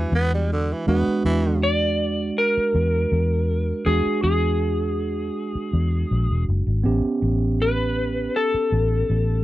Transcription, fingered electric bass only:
0.12 0.72 E2 medium
0.88 1.03 E2 loud
1.07 muted fingered electric bass stroke soft
1.25 2.30 E2 medium
2.57 muted fingered electric bass stroke soft
2.75 3.04 E2 medium
3.12 3.71 E2 medium
3.87 4.02 E2 loud
4.06 muted fingered electric bass stroke soft
4.24 5.29 E2 medium
5.55 muted fingered electric bass stroke soft
5.73 6.03 E2 medium
6.11 6.26 A#1 medium
6.30 6.46 E1 medium
6.49 6.66 F#1 medium
6.67 6.83 G#1 medium
6.85 7.01 A1 loud
7.05 muted fingered electric bass stroke soft
7.22 8.27 A1 medium
8.54 muted fingered electric bass stroke soft
8.72 9.02 A1 medium
9.10 9.44 A1 medium

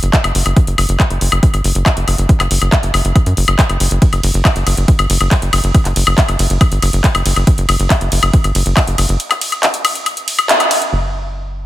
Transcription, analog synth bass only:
0.03 0.10 F#1 loud
0.24 0.32 F#1 medium
0.35 0.43 F#1 loud
0.46 0.53 F#1 loud
0.67 0.75 F#1 medium
0.78 0.86 F#1 loud
0.89 0.97 F#1 medium
1.10 1.18 F#1 medium
1.21 1.29 F#1 loud
1.32 1.40 F#1 medium
1.54 1.61 G1 medium
1.64 1.72 F#1 loud
1.75 1.83 F#1 medium
1.97 2.04 F#1 medium
2.08 2.15 F#1 loud
2.18 2.26 F#1 loud
2.40 2.48 F#1 medium
2.51 2.58 F#1 loud
2.62 2.69 F#1 medium
2.83 2.91 F#1 medium
2.94 3.02 F#1 loud
3.05 3.12 F#1 medium
3.26 3.34 F#2 medium
3.37 3.45 F#1 loud
3.48 3.56 F#1 loud
3.69 3.77 F#1 medium
3.80 3.88 F#1 loud
3.91 3.99 F#1 loud
4.13 4.20 F#1 medium
4.23 4.31 F#1 loud
4.34 4.42 F#1 medium
4.56 4.63 F#1 medium
4.67 4.74 F#1 loud
4.77 4.85 F#1 medium
4.99 5.07 G1 medium
5.10 5.17 F#1 loud
5.21 5.28 F#1 medium
5.42 5.50 F#1 medium
5.53 5.61 F#1 loud
5.64 5.71 F#1 loud
5.85 5.93 F#1 medium
5.96 6.04 F#1 loud
6.07 6.15 F#1 loud
6.28 6.36 F#1 medium
6.39 6.47 F#1 loud
6.50 6.58 F#1 loud
6.72 6.79 G1 medium
6.82 6.90 F#1 loud
6.93 7.01 F#1 medium
7.15 7.22 F#1 medium
7.26 7.33 F#1 loud
7.36 7.44 F#1 loud
7.58 7.66 F#1 medium
7.69 7.76 F#1 loud
7.80 7.87 F#1 loud
8.01 8.09 F#1 medium
8.12 8.20 F#1 loud
8.23 8.30 F#1 medium
8.44 8.52 G1 medium
8.55 8.63 F#1 loud
8.66 8.74 F#1 medium
8.87 8.95 F#1 medium
8.98 9.06 F#1 loud
9.09 9.17 F#1 medium
10.93 11.65 F#1 medium

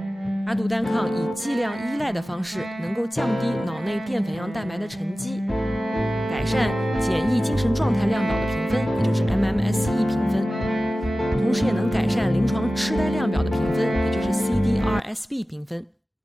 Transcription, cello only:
0.00 0.15 G3 medium
0.16 0.53 G3 medium
1.41 1.74 A#3 medium
1.72 2.01 A3 medium
2.06 2.30 F3 medium
2.34 2.48 F3 medium
2.51 2.87 A3 medium
3.69 3.79 A#3 medium
3.78 4.08 A3 medium
4.06 4.37 G3 medium
4.35 4.92 E3 medium
4.94 5.20 G3 medium
5.21 5.52 G3 medium
5.50 6.56 A3 medium
6.54 7.53 C4 medium
7.85 8.13 G3 medium
8.12 8.69 A3 loud
8.70 8.83 A3 medium
9.00 9.15 E3 medium
9.16 9.27 F3 medium
9.29 9.83 G3 medium
10.18 10.44 G3 medium
10.47 11.00 A3 medium
11.03 11.35 A3 medium
11.34 11.65 G3 medium
11.64 11.94 F3 medium
11.92 12.20 G3 medium
12.22 13.39 G3 medium
13.38 13.65 F3 medium
13.66 14.24 A3 medium
14.22 14.52 G3 medium
14.52 14.81 G3 medium
14.80 15.00 A3 loud

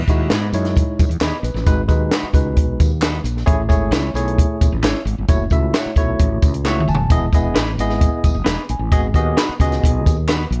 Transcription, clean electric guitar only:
0.31 0.46 B3 medium
0.31 0.46 D#4 medium
0.31 0.46 G#4 medium
0.31 0.46 B4 medium
1.22 1.36 B3 medium
1.22 1.37 D#4 medium
1.22 1.37 G#4 medium
1.22 1.37 B4 medium
2.12 2.27 G#3 medium
2.12 2.27 D#4 medium
2.12 2.27 F#4 medium
2.12 2.28 B4 medium
3.02 3.17 G#3 medium
3.02 3.17 D#4 loud
3.02 3.18 F#4 medium
3.02 3.18 B4 loud
3.92 4.07 C#4 medium
3.92 4.08 E4 medium
3.92 4.08 G#4 medium
3.92 4.09 C#5 medium
4.83 4.98 C#4 medium
4.83 4.99 E4 medium
4.83 4.99 G#4 medium
4.83 4.99 C#5 medium
5.74 5.89 A3 medium
5.74 5.89 E4 medium
5.74 5.90 F#4 medium
5.74 5.90 C#5 medium
6.65 6.80 A3 medium
6.65 6.80 E4 medium
6.65 6.81 F#4 medium
6.65 6.81 C#5 medium
7.55 7.70 B3 medium
7.55 7.71 D#4 medium
7.55 7.71 G#4 medium
7.55 7.71 B4 medium
8.44 8.60 B3 medium
8.44 8.61 D#4 loud
8.44 8.61 G#4 medium
8.44 8.61 B4 loud
9.37 9.52 B3 medium
9.37 9.52 D#4 medium
9.37 9.53 F#4 medium
9.37 9.53 B4 loud
10.28 10.43 B3 medium
10.28 10.43 D#4 medium
10.28 10.44 F#4 medium
10.28 10.44 B4 medium

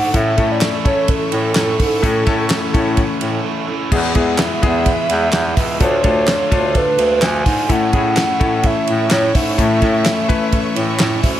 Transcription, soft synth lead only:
0.00 0.18 F#5 loud
0.16 0.53 E5 loud
0.52 0.86 D5 loud
0.87 1.08 C#5 medium
1.10 3.41 A4 loud
3.94 5.78 E5 loud
5.82 6.79 C#5 loud
6.77 7.26 B4 loud
7.24 7.73 G#5 loud
7.72 8.67 F#5 loud
8.66 9.12 E5 loud
9.12 9.37 C#5 medium
9.35 11.24 E5 loud

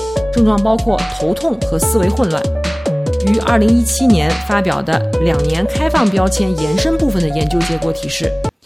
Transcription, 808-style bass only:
0.00 0.14 B1 loud
0.17 0.37 F#1 loud
0.37 0.77 F#1 loud
0.79 1.58 F#1 loud
1.62 1.81 F#1 loud
1.82 2.02 D2 loud
2.03 2.23 D2 loud
2.44 2.84 D2 loud
2.86 3.06 D3 loud
3.06 3.46 D2 loud
3.48 3.68 C#2 loud
3.68 4.08 C#2 loud
4.10 4.89 C#2 loud
4.93 5.12 G#2 loud
5.13 5.33 B1 loud
5.34 5.74 B1 loud
5.75 5.95 B1 loud
6.17 6.76 B1 loud
6.79 6.99 F#1 loud
7.00 7.39 F#1 loud
7.41 8.20 F#1 loud
8.24 8.43 F#1 loud
8.44 8.49 D2 loud

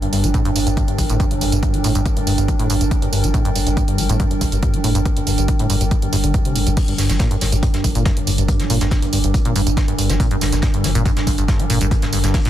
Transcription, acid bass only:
0.02 0.08 G2 medium
0.13 0.25 G2 medium
0.24 0.29 G3 loud
0.34 0.43 A2 loud
0.45 0.51 G2 loud
0.56 0.59 G2 medium
0.67 0.70 G2 medium
0.77 0.83 G2 medium
0.88 1.00 G2 medium
0.98 1.05 G3 loud
1.10 1.18 A2 loud
1.20 1.26 G2 loud
1.31 1.34 G2 medium
1.41 1.45 G2 medium
1.52 1.58 G2 medium
1.63 1.75 G2 medium
1.74 1.79 G3 loud
1.84 1.93 A2 loud
1.95 2.01 G2 loud
2.05 2.09 G2 medium
2.17 2.20 G2 medium
2.27 2.33 G2 medium
2.38 2.50 G2 medium
2.48 2.54 G3 loud
2.59 2.68 A2 loud
2.70 2.76 G2 loud
2.81 2.84 G2 medium
2.91 2.95 G2 medium
3.02 3.08 G2 medium
3.13 3.25 G2 medium
3.24 3.29 G3 loud
3.34 3.43 A2 loud
3.45 3.51 G2 loud
3.55 3.59 G2 medium
3.67 3.70 G2 medium
3.77 3.83 G2 medium
3.88 4.00 G2 medium
3.98 4.04 G3 loud
4.09 4.18 A2 loud
4.20 4.26 G2 loud
4.31 4.34 G2 medium
4.41 4.45 G2 medium
4.52 4.58 G2 medium
4.63 4.75 G2 medium
4.74 4.79 G3 loud
4.84 4.93 A2 loud
4.95 5.01 G2 loud
5.06 5.09 G2 medium
5.17 5.20 G2 medium
5.27 5.33 G2 medium
5.38 5.50 G2 medium
5.48 5.55 G3 loud
5.59 5.68 A2 loud
5.70 5.76 G2 loud
5.81 5.84 G2 medium
5.91 5.95 G2 medium
6.02 6.08 G2 medium
6.13 6.16 G2 loud
6.24 6.32 D3 medium
6.34 6.40 G2 medium
6.45 6.57 C3 medium
6.56 6.62 G2 loud
6.67 6.70 G2 medium
6.77 6.81 G2 medium
6.88 6.94 G2 medium
6.98 7.11 G2 medium
7.10 7.15 G3 loud
7.20 7.29 A#2 loud
7.31 7.37 G2 loud
7.41 7.45 G2 medium
7.52 7.56 G2 medium
7.63 7.69 G2 medium
7.74 7.86 G2 medium
7.84 7.90 G3 loud
7.95 8.04 A#2 loud
8.06 8.12 G2 loud
8.17 8.20 G2 medium
8.27 8.31 G2 medium
8.38 8.44 G2 medium
8.49 8.61 G2 medium
8.60 8.65 G3 loud
8.70 8.79 A#2 loud
8.81 8.87 G2 loud
8.91 8.95 G2 medium
9.02 9.06 G2 medium
9.13 9.19 G2 medium
9.24 9.35 G2 medium
9.34 9.40 G3 loud
9.45 9.54 A#2 loud
9.55 9.62 G2 loud
9.67 9.70 G2 medium
9.77 9.81 G2 medium
9.88 9.94 G2 medium
9.98 10.11 G2 medium
10.09 10.15 G3 loud
10.20 10.29 A#2 loud
10.31 10.37 G2 loud
10.41 10.45 G2 medium
10.52 10.56 G2 medium
10.63 10.69 G2 medium
10.74 10.86 G2 medium
10.84 10.90 G3 loud
10.95 11.04 A#2 loud
11.06 11.12 G2 loud
11.17 11.20 G2 medium
11.27 11.31 G2 medium
11.38 11.44 G2 medium
11.48 11.61 G2 medium
11.59 11.65 G3 loud
11.70 11.79 A#2 loud
11.81 11.87 G2 loud
11.91 11.95 G2 medium
12.02 12.06 G2 medium
12.13 12.19 G2 medium
12.24 12.36 G2 medium
12.34 12.40 G3 loud
12.45 12.50 A#2 loud

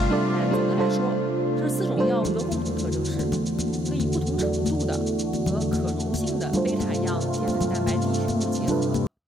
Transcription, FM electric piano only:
0.00 0.10 G3 medium
0.00 0.11 D4 medium
0.00 0.11 F4 medium
0.00 0.12 A4 medium
0.00 0.53 C5 loud
0.00 0.13 D5 loud
0.10 0.43 G3 medium
0.10 0.43 D4 medium
0.10 0.43 F4 medium
0.10 0.44 A4 medium
0.10 0.44 D5 loud
0.51 0.72 G3 medium
0.51 0.73 D4 medium
0.51 0.73 F4 medium
0.51 0.73 A4 medium
0.51 0.74 C5 loud
0.77 1.63 G3 medium
0.77 1.64 D4 medium
0.77 1.64 F4 medium
0.77 1.64 A4 medium
0.77 1.65 C5 loud
1.97 2.19 G3 medium
1.97 2.20 D4 medium
1.97 2.20 F4 medium
1.97 2.20 A4 medium
1.97 2.21 C5 loud
2.23 4.34 E3 medium
2.23 4.35 E4 medium
2.23 4.36 F#4 medium
2.27 4.36 A4 medium
2.27 4.37 D5 medium
4.37 6.48 E3 medium
4.37 6.49 E4 medium
4.37 6.50 F#4 medium
4.41 6.51 A4 medium
4.41 6.51 D5 medium
6.51 8.63 G3 medium
6.51 8.63 D4 medium
6.51 8.64 F4 medium
6.56 8.65 A4 medium
6.56 8.66 C5 medium
8.66 9.07 G3 medium
8.66 9.07 D4 medium
8.66 9.07 F4 medium
8.70 9.07 A4 medium
8.70 9.07 B4 medium

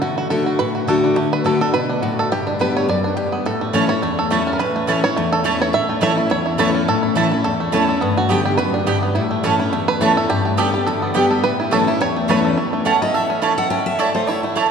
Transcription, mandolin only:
3.73 3.84 A3 medium
3.73 3.84 E4 medium
3.73 3.84 C#5 loud
3.73 3.84 A5 medium
4.31 4.41 A3 medium
4.31 4.41 E4 medium
4.31 4.41 C#5 medium
4.31 4.42 A5 medium
4.87 4.98 A3 medium
4.87 4.98 E4 medium
4.87 4.98 C#5 medium
4.87 4.98 A5 loud
5.44 5.55 A3 medium
5.44 5.55 E4 medium
5.44 5.55 C#5 medium
5.44 5.55 A5 loud
6.01 6.12 A3 medium
6.01 6.12 E4 medium
6.01 6.12 C#5 medium
6.01 6.12 A5 loud
6.58 6.69 A3 medium
6.58 6.69 E4 medium
6.58 6.69 C#5 loud
6.58 6.69 A5 loud
7.15 7.26 A3 medium
7.15 7.26 E4 medium
7.15 7.26 C#5 loud
7.15 7.27 A5 loud
7.72 7.83 A3 medium
7.72 7.83 E4 medium
7.72 7.83 C#5 medium
7.72 7.83 A5 loud
8.29 8.40 B3 medium
8.29 8.40 G4 medium
8.29 8.40 D5 medium
8.29 8.40 G5 loud
8.87 8.97 B3 medium
8.87 8.97 G4 medium
8.87 8.97 D5 medium
8.87 8.98 G5 medium
9.44 9.54 A3 medium
9.44 9.54 E4 medium
9.44 9.54 C#5 medium
9.44 9.55 A5 loud
10.01 10.11 A3 medium
10.01 10.11 E4 medium
10.01 10.11 C#5 medium
10.01 10.12 A5 loud
10.58 10.68 B3 medium
10.58 10.68 G4 medium
10.58 10.68 D5 loud
10.58 10.68 G5 loud
11.14 11.24 B3 medium
11.14 11.25 G4 medium
11.14 11.25 D5 medium
11.14 11.25 G5 medium
11.71 11.81 A3 medium
11.71 11.82 E4 medium
11.71 11.82 C#5 loud
11.71 11.82 A5 medium
12.28 12.38 A3 medium
12.28 12.39 E4 medium
12.28 12.39 C#5 medium
12.28 12.39 A5 medium
12.85 12.95 A3 medium
12.85 12.96 E4 medium
12.85 12.96 C#5 loud
12.85 12.96 A5 loud
13.42 13.52 A3 medium
13.42 13.52 E4 medium
13.42 13.53 C#5 medium
13.42 13.53 A5 medium
13.99 14.09 A3 medium
13.99 14.09 E4 medium
13.99 14.10 C#5 medium
13.99 14.10 A5 loud
14.56 14.66 A3 medium
14.56 14.66 E4 medium
14.56 14.66 C#5 loud
14.56 14.67 A5 medium

